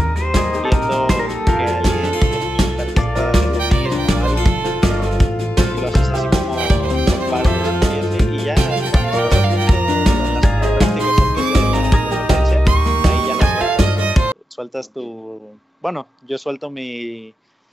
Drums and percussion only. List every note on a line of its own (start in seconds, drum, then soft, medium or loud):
0.16 snare soft
0.34 kick medium
0.34 snare medium
0.34 hi-hat pedal medium
0.53 snare soft
0.72 kick loud
0.72 snare soft
0.81 snare soft
0.91 snare soft
1.09 kick medium
1.09 snare loud
1.09 hi-hat pedal medium
1.28 snare soft
1.47 kick loud
1.47 snare soft
1.66 snare soft
1.84 kick medium
1.84 snare medium
1.84 hi-hat pedal medium
2.03 snare soft
2.22 kick loud
2.22 snare soft
2.31 snare soft
2.40 snare soft
2.59 kick medium
2.59 snare loud
2.59 hi-hat pedal medium
2.78 snare soft
2.87 snare soft
2.96 kick loud
2.96 snare soft
3.15 snare soft
3.34 kick medium
3.34 snare medium
3.34 hi-hat pedal medium
3.53 snare soft
3.71 kick loud
3.71 snare soft
3.90 snare soft
4.08 kick medium
4.08 snare loud
4.08 hi-hat pedal medium
4.27 snare soft
4.45 kick loud
4.45 snare soft
4.64 snare soft
4.83 kick medium
4.83 snare loud
4.83 hi-hat pedal medium
5.02 snare soft
5.11 snare soft
5.20 kick loud
5.20 snare soft
5.39 snare soft
5.57 kick medium
5.57 snare loud
5.57 hi-hat pedal medium
5.76 snare soft
5.86 snare soft
5.95 kick loud
5.95 snare soft
6.14 snare soft
6.32 kick medium
6.32 snare loud
6.32 hi-hat pedal medium
6.51 snare soft
6.70 kick loud
6.70 snare soft
6.89 snare soft
7.07 kick medium
7.07 snare loud
7.07 hi-hat pedal medium
7.26 snare soft
7.35 snare soft
7.44 kick medium
7.44 snare soft
7.63 snare soft
7.82 kick medium
7.82 snare loud
7.82 hi-hat pedal medium
8.01 snare soft
8.10 snare soft
8.19 kick loud
8.19 snare soft
8.38 snare soft
8.57 kick medium
8.57 snare loud
8.57 hi-hat pedal medium
8.76 snare soft
8.85 snare soft
8.94 kick loud
8.94 snare soft
9.13 snare soft
9.31 kick medium
9.31 snare loud
9.31 hi-hat pedal medium
9.50 snare soft
9.60 snare soft
9.69 kick loud
9.69 snare soft
9.88 snare soft
10.06 kick medium
10.06 snare loud
10.06 hi-hat pedal medium
10.24 snare soft
10.43 kick loud
10.43 snare soft
10.62 snare soft
10.80 kick medium
10.80 snare medium
10.80 hi-hat pedal medium
10.99 snare soft
11.17 kick loud
11.17 snare soft
11.36 snare soft
11.55 kick medium
11.55 snare loud
11.55 hi-hat pedal medium
11.73 snare soft
11.83 snare soft
11.91 kick loud
11.91 snare soft
12.10 snare soft
12.29 kick medium
12.29 snare loud
12.29 hi-hat pedal medium
12.48 snare soft
12.66 kick loud
12.66 snare soft
12.85 snare soft
13.04 kick medium
13.04 snare loud
13.04 hi-hat pedal medium
13.23 snare soft
13.32 snare soft
13.41 kick loud
13.41 snare soft
13.60 snare soft
13.79 kick medium
13.79 snare medium
13.79 hi-hat pedal medium
13.97 snare soft
14.16 kick loud
14.16 snare soft